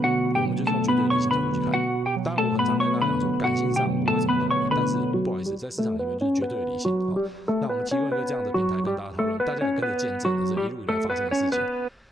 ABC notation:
X:1
M:4/4
L:1/16
Q:1/4=141
K:Bm
V:1 name="Clean electric guitar"
[Ff]3 [Gg] z2 [Aa]2 [Bb]2 [cc']2 [Bb]4 | [Ff]3 [Gg] z2 [Aa]2 [Bb]2 [cc']2 [Bb]4 | [Ff]3 [Gg] z2 [Aa]2 [Bb]2 [cc']2 [Bb]4 | [F,F]3 [G,G] z2 [A,A]2 [B,B]2 [Cc]2 [B,B]4 |
[F,F]3 [G,G] z2 [A,A]2 [B,B]2 [Cc]2 [B,B]4 | [F,F]3 [G,G] z2 [A,A]2 [B,B]2 [Cc]2 [B,B]4 | [F,F]3 [G,G] z2 [A,A]2 [B,B]2 [Cc]2 [B,B]4 |]
V:2 name="Synth keys" clef=bass
[B,,D,F,B,]4 F,2 A,2 B,2 B,,2 D,2 F,2 | B,,4 F,2 A,2 B,2 B,,2 D,2 F,2 | B,,4 F,2 A,2 B,2 B,,2 D,2 F,2 | z16 |
z16 | z16 | z16 |]